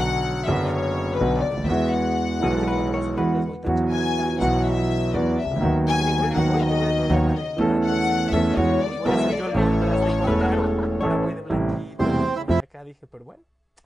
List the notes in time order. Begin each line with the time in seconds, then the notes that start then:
Already playing: B1 B2 D3 F#3 B3 F#4
0.00 F#5
0.45 F#1 F#2 D3 F#3 B3 E5
0.50 F#4
0.69 C#5
1.16 B4
1.20 B1 B2 D3 F#3 B3 F#4
1.40 D5
1.50 C#2
1.57 D2
1.64 D#2 E5
1.68 E2 E3 G#3 B3 F#4
1.92 F#5
2.40 B1 B2 E3 G#3 B3
2.44 F#4 G#4
2.57 A4
2.67 B4
2.94 C#5
3.17 E2 E3 G#3 B3 F#4 B4
3.65 E2 E3 F#3 B3
3.69 F#4
3.91 G#5
4.39 B1 B2 E3 F#3 B3 F#5
4.43 F#4
4.66 E5
5.14 E2 E3 F#3 B3 F#4 D5
5.40 C2 E5
5.45 C2
5.51 C#2
5.56 D2
5.60 D#2 D#3 F#3 B3
5.64 F#4
5.89 G#5
6.34 D#2 D#3 F#3 B3 F#5
6.39 F#4
6.63 D#5
7.09 D#2 D#3 F#3 B3 F#4 C#5
7.36 D#5
7.58 E2 E3 A3 C#4 A4
7.85 F#5
8.32 E2 E3 A3 C#4 A4 E5
8.56 E2 E3 G#3 B3 F#4 C#5
8.83 D5
9.05 B1 B2 E3 G#3 B3 F#4 E5
9.33 D5
9.53 A1 A2 E3 A3 C#4
9.57 A4 C#5
10.03 A4
10.26 E1 E2 E3 A3 C#4 A4 B4
10.52 A4
11.01 A1 A2 E3 A3 C#4 A4 C#5
11.49 A1 A2 C3 G3 A3 E4
11.99 E1 E2 C3 G3 A3 C4 E4 C5
12.36 E4 E5
12.48 F2 C3 F3 A3 E4 E5